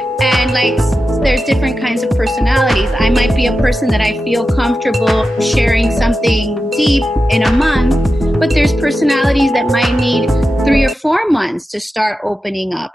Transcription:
Already playing: synth stab E3 A3 C4 E4 A4
0.19 steel tongue drum C5, darbuka dum, shaker
0.33 kick, clap, shaker
0.48 darbuka dum, claves, shaker
0.61 synth stab E3 A3 C4 E4 A4, steel tongue drum G#4, darbuka tek
0.77 fm bass A1, synth stab E3 A3 C4 E4 A4, darbuka ka, darbuka dum, shaker
0.92 steel tongue drum E5, kick, shaker
1.07 synth stab E3 A3 C4 E4 A4, shaker
1.22 fm bass E1, steel tongue drum D5, darbuka ka
1.37 darbuka tek, claves, shaker
1.50 synth stab E3 A3 C4 E4 A4, steel tongue drum A4, kick, shaker
1.67 shaker
1.81 darbuka ka
1.97 steel tongue drum B4, shaker
2.11 kick, shaker
2.26 steel tongue drum G#5, claves, shaker
2.41 fm bass A1
2.56 steel tongue drum C5, darbuka tek, darbuka dum, shaker
2.70 fm bass E1, kick, clap, shaker
2.86 shaker
2.99 fm bass E1, synth stab E3 A3 C4 E4 A4, steel tongue drum G#4, darbuka tek
3.15 synth stab E3 A3 C4 E4 A4, darbuka ka, darbuka tek, claves, shaker
3.30 steel tongue drum E5, kick, shaker
3.44 synth stab E3 A3 C4 E4 A4, shaker
3.59 fm bass E1, steel tongue drum D5, darbuka dum
3.75 shaker
3.87 synth stab E3 G#3 B3 E4 G#4, steel tongue drum G#4, kick, shaker
4.05 claves, shaker
4.19 darbuka ka
4.34 steel tongue drum B4, shaker
4.49 kick, shaker
4.64 steel tongue drum G#5, shaker
4.94 steel tongue drum B4, darbuka dum, claves, shaker
5.08 kick, clap, shaker
5.23 darbuka dum, shaker
5.37 synth stab E3 G#3 B3 E4 G#4, steel tongue drum G#4, darbuka tek
5.52 fm bass A1, synth stab E3 G#3 B3 E4 G#4, darbuka ka, darbuka dum, shaker
5.68 steel tongue drum E5, kick, shaker
5.82 synth stab E3 G#3 B3 E4 G#4, claves, shaker
5.97 fm bass E1, steel tongue drum D5, darbuka ka
6.13 darbuka tek, shaker
6.25 synth stab E3 G#3 B3 E4, steel tongue drum G#4, kick, shaker
6.29 synth stab G#4
6.43 shaker
6.57 darbuka ka
6.72 steel tongue drum B4, claves, shaker
6.86 kick, shaker
7.02 steel tongue drum G#5, shaker
7.16 fm bass A1
7.31 steel tongue drum B4, darbuka tek, darbuka dum, shaker
7.46 fm bass E1, kick, clap, shaker
7.61 claves, shaker
7.74 fm bass E1, synth stab E3 G#3 B3 E4 G#4, steel tongue drum G#4, darbuka tek
7.90 synth stab E3 G#3 B3 E4 G#4, darbuka ka, darbuka tek, shaker
8.05 kick, shaker
8.20 fm bass E1, synth stab E3 G#3 B3 E4 G#4, steel tongue drum E4, shaker
8.34 steel tongue drum G#4, darbuka dum
8.50 fm bass A1, steel tongue drum B4, claves, shaker
8.63 synth stab E3 A3 C4 E4, steel tongue drum A4, kick, shaker
8.67 synth stab A4
8.80 shaker
8.94 darbuka ka
9.10 steel tongue drum B4, claves, shaker
9.24 kick, shaker
9.40 steel tongue drum G#5, shaker
9.54 steel tongue drum A5
9.69 steel tongue drum C5, darbuka dum, shaker
9.83 kick, clap, shaker
9.99 darbuka dum, claves, shaker
10.12 synth stab E3 A3 C4 E4 A4, steel tongue drum G#4, darbuka tek
10.27 fm bass A1, synth stab E3 A3 C4 E4 A4, darbuka ka, darbuka dum, shaker
10.43 steel tongue drum E5, kick, shaker
10.57 synth stab E3 A3 C4 E4 A4, shaker
10.72 fm bass E1, steel tongue drum D5, darbuka ka
10.88 darbuka tek, claves, shaker

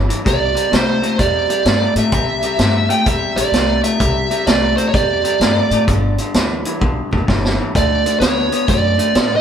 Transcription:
0.08 clean electric guitar G2 E3, closed hi-hat
0.25 upright bass C2, clean electric guitar C3 G3, lead electric guitar D5, kick, closed hi-hat
0.55 clean electric guitar C3 G3, closed hi-hat
0.71 upright bass C2, clean electric guitar C3 A3, lead electric guitar C5, snare, closed hi-hat
1.02 clean electric guitar C3 A3, closed hi-hat
1.19 upright bass E2, clean electric guitar C3 G3, lead electric guitar D5, kick, closed hi-hat
1.49 clean electric guitar C3 G3, closed hi-hat
1.65 upright bass G2, clean electric guitar C3 A3, snare, closed hi-hat
1.95 upright bass A2, clean electric guitar C3 A3, lead electric guitar E5, closed hi-hat
2.12 upright bass C2, clean electric guitar C3 G3, kick, closed hi-hat
2.42 clean electric guitar C3 G3, closed hi-hat
2.59 upright bass G2, clean electric guitar C3 A3, snare, closed hi-hat
2.89 clean electric guitar C3 A3, lead electric guitar G5, closed hi-hat
3.06 upright bass E2, clean electric guitar C3 G3, lead electric guitar E5, kick, closed hi-hat
3.36 upright bass A#1, clean electric guitar C3 G3, lead electric guitar D5, closed hi-hat
3.52 upright bass C2, clean electric guitar C3 A3, snare, closed hi-hat
3.83 clean electric guitar C3 A3, lead electric guitar E5, closed hi-hat
4.00 upright bass C2, clean electric guitar C3 G3, kick, closed hi-hat
4.31 clean electric guitar C3 G3, closed hi-hat
4.47 upright bass C2, clean electric guitar C3 A3, lead electric guitar D5, snare, closed hi-hat
4.77 clean electric guitar C3 A3, lead electric guitar C5, closed hi-hat
4.89 lead electric guitar C#5
4.93 upright bass E2, clean electric guitar C3 G3, lead electric guitar D5, kick, closed hi-hat
5.24 clean electric guitar C3 G3, closed hi-hat
5.40 upright bass G2, clean electric guitar C3 A3, snare, closed hi-hat
5.71 upright bass A2, clean electric guitar C3 A3, closed hi-hat
5.88 upright bass G1, clean electric guitar G2 D3, kick, closed hi-hat
6.18 clean electric guitar G2 D3, closed hi-hat
6.34 upright bass D2, clean electric guitar G2 E3, snare, closed hi-hat
6.65 clean electric guitar G2 E3, closed hi-hat
6.81 upright bass B1, clean electric guitar G2 D3, kick, high tom
7.11 upright bass F1, clean electric guitar G2 D3, kick
7.28 upright bass G1, clean electric guitar G2 E3, kick, snare
7.45 snare
7.60 clean electric guitar G2 E3
7.75 upright bass D2, clean electric guitar D3 A3, lead electric guitar D5, kick, closed hi-hat
8.06 clean electric guitar D3 A3, closed hi-hat
8.20 upright bass D2, clean electric guitar D3 B3, lead electric guitar C#5, snare, closed hi-hat
8.52 clean electric guitar D3 B3, closed hi-hat
8.68 upright bass F#2, clean electric guitar D3 A3, lead electric guitar D5, kick, closed hi-hat
8.98 clean electric guitar D3 A3, closed hi-hat
9.15 upright bass A2, clean electric guitar D3 B3, snare, closed hi-hat
9.36 lead electric guitar D#5

